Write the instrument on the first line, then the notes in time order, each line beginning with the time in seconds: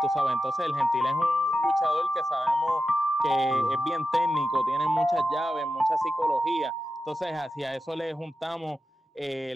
celesta
Already playing: G5
0.18 D6
0.80 A#5
1.01 C6
1.22 D6
1.53 A#5
1.63 G5
1.84 D6
2.47 A#5
2.68 C6
2.88 D6
3.20 A#5
3.30 G5
3.51 D6
4.13 A#5
4.34 C6
4.55 C6
4.86 A5
4.97 F5
5.18 C6
5.80 A5
6.01 C6
6.22 A#5